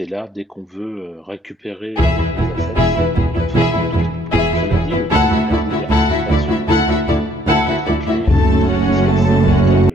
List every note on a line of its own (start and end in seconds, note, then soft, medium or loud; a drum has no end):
1.96 2.07 E1 soft
1.96 2.07 E2 soft
1.96 2.17 E4 soft
1.96 2.16 G#4 soft
1.96 2.18 E5 soft
1.96 taiko soft
2.18 2.26 E2 soft
2.18 2.26 E4 soft
2.18 2.27 B4 soft
2.37 2.46 E1 soft
2.37 2.46 E2 soft
2.37 2.45 B3 soft
2.37 2.45 E4 soft
2.37 2.48 G#4 soft
2.56 2.66 E2 soft
2.56 2.64 E4 soft
2.56 2.65 E4 soft
2.56 2.66 B4 soft
2.75 2.86 E1 soft
2.75 2.85 E2 soft
2.75 2.95 E4 soft
2.75 2.95 G#4 soft
2.75 2.96 E5 soft
2.96 3.04 E2 soft
2.96 3.04 E4 soft
2.96 3.05 E4 soft
2.96 3.07 B4 soft
3.15 3.25 E1 soft
3.15 3.24 E2 soft
3.15 3.23 B3 soft
3.15 3.24 E4 soft
3.15 3.26 G#4 soft
3.15 taiko soft
3.35 3.44 E2 soft
3.35 3.43 E4 soft
3.39 3.46 B4 soft
3.55 3.64 E1 medium
3.55 3.63 E2 medium
3.55 3.73 E4 medium
3.55 3.74 G#4 soft
3.59 3.76 E5 soft
3.73 3.83 E2 soft
3.73 3.81 E4 soft
3.73 3.82 E4 soft
3.80 3.87 B4 soft
3.93 4.03 E1 soft
3.93 4.03 E2 soft
3.93 4.01 B3 soft
3.93 4.01 E4 soft
3.98 4.05 G#4 soft
4.32 4.42 E1 medium
4.32 4.41 E2 medium
4.32 4.51 E4 medium
4.32 4.51 G#4 medium
4.38 4.54 E5 medium
4.53 4.61 E2 soft
4.53 4.61 E4 soft
4.53 4.63 B4 soft
4.71 4.81 E1 soft
4.71 4.81 E2 soft
4.71 4.79 B3 soft
4.71 4.79 E4 soft
4.76 4.83 G#4 soft
4.91 5.00 E2 soft
4.91 4.99 E4 soft
4.91 5.00 B4 soft
5.11 5.20 D2 medium
5.11 5.21 D2 medium
5.11 5.29 E4 medium
5.11 5.30 A4 medium
5.11 5.31 F#5 medium
5.30 5.39 D2 soft
5.30 5.38 E4 soft
5.30 5.39 F#4 soft
5.34 5.41 E5 soft
5.51 5.59 D2 soft
5.51 5.59 E4 soft
5.51 5.60 E4 soft
5.51 5.60 D5 soft
5.70 5.78 D2 soft
5.70 5.79 E4 soft
5.70 5.79 F#4 soft
5.70 5.80 E5 soft
5.89 5.97 D2 medium
5.89 5.99 D2 medium
5.89 6.08 E4 medium
5.89 6.08 A4 medium
5.89 6.10 F#5 medium
6.09 6.17 D2 soft
6.09 6.18 E4 soft
6.09 6.18 F#4 soft
6.09 6.20 E5 soft
6.29 6.37 D2 soft
6.29 6.38 D2 soft
6.29 6.38 E4 soft
6.29 6.39 D5 soft
6.48 6.57 D2 soft
6.48 6.57 E4 soft
6.48 6.56 F#4 soft
6.48 6.59 E5 soft
6.68 6.76 D2 medium
6.68 6.77 D2 medium
6.68 6.87 E4 medium
6.68 6.87 A4 medium
6.68 6.88 F#5 medium
6.88 6.96 D2 soft
6.88 6.96 E4 soft
6.88 6.96 F#4 soft
6.88 6.98 E5 soft
7.08 7.16 D2 soft
7.08 7.17 D2 soft
7.08 7.16 E4 soft
7.08 7.16 D5 soft
7.48 7.56 D2 medium
7.48 7.56 D2 soft
7.48 7.67 E4 medium
7.48 7.67 A4 medium
7.48 7.67 F#5 medium
7.67 7.76 D2 soft
7.67 7.76 E4 soft
7.67 7.78 F#4 soft
7.67 7.75 E5 soft
7.86 7.96 D2 soft
7.86 7.97 D2 soft
7.86 7.96 E4 soft
7.86 7.97 E4 soft
7.86 7.94 D5 soft
8.07 8.16 D2 soft
8.07 8.16 E4 soft
8.07 8.17 F#4 soft
8.07 8.15 E5 soft
8.26 9.89 F#1 soft
8.26 9.89 F#2 soft
8.26 9.43 F#2 medium
8.26 9.89 F#3 soft
8.26 9.89 A3 soft
8.26 8.65 A3 soft
8.26 9.89 C#4 soft
8.26 9.89 F#4 medium
8.26 8.66 A4 soft
8.26 8.65 A5 soft
8.26 taiko medium
8.67 9.07 C#4 soft
8.67 9.08 F#4 soft
8.67 9.08 F#5 soft
9.07 9.47 A3 soft
9.07 9.47 A4 soft
9.07 9.47 A5 soft
9.46 9.86 C#4 soft
9.46 9.86 F#4 soft
9.46 9.87 F#5 soft
9.46 taiko soft
9.85 9.89 A3 soft